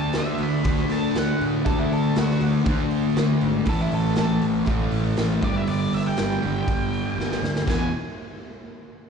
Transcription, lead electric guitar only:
Already playing: A5
0.18 E5
0.43 B5
0.92 A5
1.19 F#5
1.66 A4
1.79 E4
1.93 A4
2.19 F#4
3.69 A4
3.81 E4
3.95 A4
4.20 A4
5.44 D5
5.57 E5
5.68 D5
5.94 E5
6.06 G5
6.19 G5
7.70 G#5

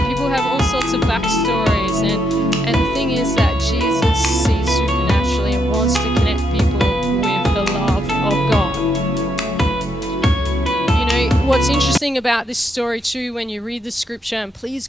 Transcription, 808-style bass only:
Already playing: F#1
0.59 F#1
1.02 F#1
1.66 F#1
2.74 F#1
3.38 C#2
4.02 C#2
4.45 C#2
5.09 C#2
6.17 C#2
6.59 C#2
6.81 F#1
7.45 F#1
7.88 F#1
8.52 F#1
9.60 F#1
10.24 C#2
10.88 C#2
11.31 C#2

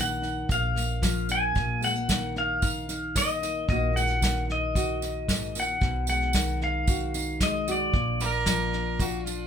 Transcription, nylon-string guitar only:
Already playing: D#3 A#3
0.22 D#4
0.49 A#2
0.75 A#3
1.02 F3
1.29 D4
1.55 A#2
1.81 G#3
1.96 A#3
2.08 D#3
2.36 D#4
2.62 D#4
2.89 D#4
3.16 A#3
3.42 D#4
3.68 A#2 D#3 A#3 D#4 F#4
3.93 G#3
4.07 A#3
4.21 D#3
4.50 D#4
4.76 F#4
5.02 D#4
5.29 G#2
5.55 A#2
5.81 B2
6.09 G#3
6.34 D#3
6.62 D#4
6.89 F#4
7.15 D#4
7.42 G#3
7.68 F#4
7.94 A#2
8.21 A#3
8.46 F3
8.74 D4
9.00 F4
9.27 D4

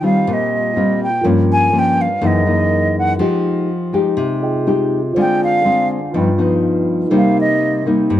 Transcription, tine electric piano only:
Already playing: F4 C5 D#5 G5
1.21 F4 A#4
1.25 C#5 G5
2.21 G#4 A#4 D#5 F#5
3.18 F4 D#5
3.24 G5
4.41 F4 G#4 D#5 G5
5.13 F4 C5 D5
5.18 G#5
6.12 F4 B4 D#5
6.17 G5
7.08 D#4 A#4
7.12 C5 G5

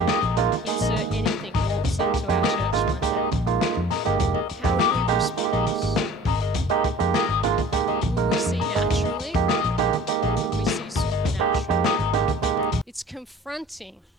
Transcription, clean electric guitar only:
0.08 G#4 A#4 D#5
0.53 muted clean electric guitar stroke
0.67 muted clean electric guitar stroke
0.82 G#4 A#4 D#5
0.96 muted clean electric guitar stroke
1.11 muted clean electric guitar stroke
1.25 muted clean electric guitar stroke
1.40 muted clean electric guitar stroke
1.54 G#4 A#4 D#5
1.69 G#4 A#4 D#5
1.99 G#4 A#4 D#5
2.14 muted clean electric guitar stroke
2.28 muted clean electric guitar stroke
2.43 G#4 A#4 D#5
2.87 muted clean electric guitar stroke
3.01 muted clean electric guitar stroke
3.16 G#4 A#4 D#5
3.31 muted clean electric guitar stroke
3.46 muted clean electric guitar stroke
3.60 muted clean electric guitar stroke
3.76 muted clean electric guitar stroke
3.90 G#4 A#4 D#5
4.05 G#4 A#4 D#5
4.34 G#4 A#4 D#5
4.49 muted clean electric guitar stroke
4.64 muted clean electric guitar stroke
4.79 G4 A4 D5
4.90 G#4 A#4 D#5
5.08 muted clean electric guitar stroke
5.23 muted clean electric guitar stroke
5.37 muted clean electric guitar stroke
5.52 G#4 A#4 D#5
5.82 muted clean electric guitar stroke
5.96 muted clean electric guitar stroke
6.12 muted clean electric guitar stroke
6.27 G#4 A#4 D#5
6.41 G#4 A#4 D#5
6.56 muted clean electric guitar stroke
6.70 G#4 A#4 D#5
6.85 muted clean electric guitar stroke
6.99 muted clean electric guitar stroke
7.14 G#4 A#4 D#5
7.58 muted clean electric guitar stroke
7.74 muted clean electric guitar stroke
7.88 G#4 A#4 D#5
8.03 muted clean electric guitar stroke
8.18 muted clean electric guitar stroke
8.32 muted clean electric guitar stroke
8.46 muted clean electric guitar stroke
8.60 G#4 A#4 D#5
8.75 G#4 A#4 D#5
8.89 muted clean electric guitar stroke
9.04 G#4 A#4 D#5
9.19 muted clean electric guitar stroke
9.34 muted clean electric guitar stroke
9.48 G#4 A#4 D#5
9.93 muted clean electric guitar stroke
10.08 muted clean electric guitar stroke
10.22 G#4 A#4 D#5
10.37 muted clean electric guitar stroke
10.52 muted clean electric guitar stroke
10.67 muted clean electric guitar stroke
10.81 muted clean electric guitar stroke
10.96 G#4 A#4 D#5
11.12 G#4 A#4 D#5
11.27 muted clean electric guitar stroke
11.42 G#4 A#4 D#5
11.56 muted clean electric guitar stroke
11.71 muted clean electric guitar stroke
11.86 G#4 A#4 D#5
12.30 muted clean electric guitar stroke
12.44 muted clean electric guitar stroke
12.58 G#4 A#4 D#5
12.72 muted clean electric guitar stroke

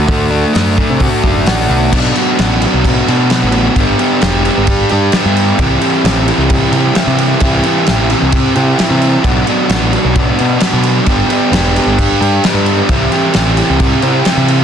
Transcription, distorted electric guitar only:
Already playing: D4 F#4
0.08 A3
0.31 D4
0.54 A3
0.77 A3
1.01 F#4
1.24 D4
1.48 F#4
1.71 A3
1.93 F#3 B3 D4 F#4
2.17 B3 D4 F#4
2.38 F#3 B3 D4 F#4
2.62 B3 D4 F#4
3.08 B3 D4 F#4
3.31 F#3 B3 D4 F#4
3.77 B3 D4 G4
3.99 D4 G4
4.22 B3 D4 G4
4.45 D4 G4
4.90 D4 G4
5.13 B3 D4 G4
5.59 E3 C4 E4 G4
5.81 C4 E4 G4
6.04 E3 C4 E4 G4
6.27 C4 E4 G4
6.73 C4 E4 G4
6.96 E3 C4 E4 G4
7.41 E3 C4 E4 G4
7.64 C4 E4 G4
7.87 E3 C4 E4 G4
8.10 C4 E4 G4
8.56 C4 E4 G4
8.79 E3 C4 E4 G4
9.24 F#3 B3 D4 F#4
9.47 B3 D4 F#4
9.70 F#3 B3 D4 F#4
9.93 B3 D4 F#4
10.39 B3 D4 F#4
10.62 F#3 B3 D4 F#4
11.07 B3 D4 G4
11.30 D4 G4
11.53 B3 D4 G4
11.76 D4 G4
12.21 D4 G4
12.44 B3 D4 G4
12.90 E3 C4 E4 G4
13.12 C4 E4 G4
13.34 E3 C4 E4 G4
13.58 C4 E4 G4
14.02 C4 E4 G4
14.26 E3 C4 E4 G4

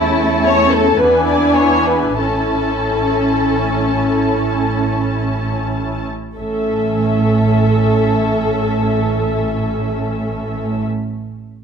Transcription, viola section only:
Already playing: A3 E4
1.00 D4 E4
2.20 C#4 E4
6.38 C#4 A4

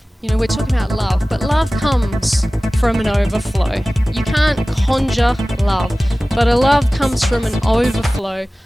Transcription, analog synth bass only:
0.39 A1
0.49 A1
0.59 A1
0.80 A1
0.90 A1
1.00 A1
1.21 A1
1.31 A1
1.41 A1
1.61 G1
1.72 G1
1.82 G1
2.02 A1
2.12 A1
2.23 A1
2.43 A1
2.53 A1
2.63 A1
2.84 A#1
2.94 G1
3.04 G1
3.25 A1
3.35 A1
3.45 A1
3.65 A1
3.76 A1
3.86 A1
4.06 A1
4.16 A1
4.27 A1
4.47 A1
4.57 A1
4.67 A1
4.88 G1
4.98 G1
5.08 G1
5.29 A1
5.39 A1
5.49 A1
5.69 A1
5.80 A1
5.90 A1
6.10 A#1
6.20 G1
6.31 G1
6.51 A1
6.61 A1
6.72 A1
6.92 A1
7.02 A1
7.12 A1
7.33 A1
7.43 A1
7.53 A1
7.74 A1
7.84 A1
7.94 A1
8.14 G1

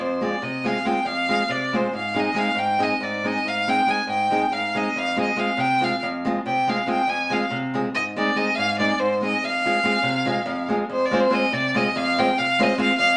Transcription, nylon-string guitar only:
Already playing: F2
0.21 G#3 C4 F4 G#4
0.42 C3
0.64 G#3 C4 F4 G#4
0.85 G#3 C4 F4 G#4
1.05 F2
1.29 G#3 C4 F4 G#4
1.49 C3
1.73 G#3 C4 F4 G#4
1.93 G#2
2.14 G#3 C4 D#4 G#4
2.34 G#3 C4 D#4 G#4
2.55 G#2
2.79 G#3 C4 D#4 G#4
3.00 G#2
3.24 G#3 C4 D#4 G#4
3.45 G#2
3.67 G#3 C4 D#4 G#4
3.87 G#3 C4 D#4 G#4
4.07 G#2
4.30 G#3 C4 D#4 G#4
4.52 G#2
4.74 G#3 C4 D#4 G#4
4.96 F2
5.16 G#3 C4 F4 G#4
5.36 G#3 C4 F4 G#4
5.57 C3
5.80 G#3 C4 F4 G#4
6.03 F2
6.25 G#3 C4 F4 G#4
6.46 C3
6.67 G#3 C4 F4 G#4
6.86 G#3 C4 F4 G#4
7.07 F2
7.30 G#3 C4 F4 G#4
7.50 C3
7.74 G#3 C4 F4 G#4
7.94 G#2
8.16 G#3 C4 D#4 G#4
8.36 G#3 C4 D#4 G#4
8.57 G#2
8.79 G#3 C4 D#4 G#4
9.00 G#2
9.21 G#3 C4 D#4 G#4
9.44 F2
9.65 G#3 C4 F4 G#4
9.83 G#3 C4 F4 G#4
10.03 C3
10.26 G#3 C4 F4 G#4
10.46 F2
10.68 G#3 C4 F4 G#4
10.90 F2
11.11 G#3 C4 F4 G#4 C5
11.30 G#3 C4 F4 G#4 C5
11.52 C3
11.74 G#3 C4 F4 G#4 C5
11.96 F2
12.18 G#3 C4 F4 G#4 C5
12.38 C3
12.59 G#3 C4 F4 G#4 C5
12.78 G#3 C4 F4 G#4 C5
12.99 F2

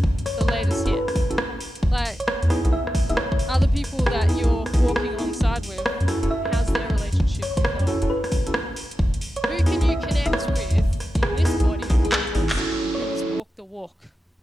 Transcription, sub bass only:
0.04 F#1
0.63 F#2
0.86 E1
1.83 E1
2.43 E2
2.65 B1
3.09 E1
3.54 E2
3.62 E1
4.21 E2
4.44 B1
4.74 B1
5.41 F#1
6.01 F#2
6.23 E1
6.68 F#1
7.12 F#2
7.20 F#1
7.79 F#2
8.02 E1
8.99 E1
9.59 E2
9.81 B1
10.26 E1
10.71 E2
10.78 E1
11.38 E2
11.60 B1
11.90 B1
12.35 G#1
12.49 E1

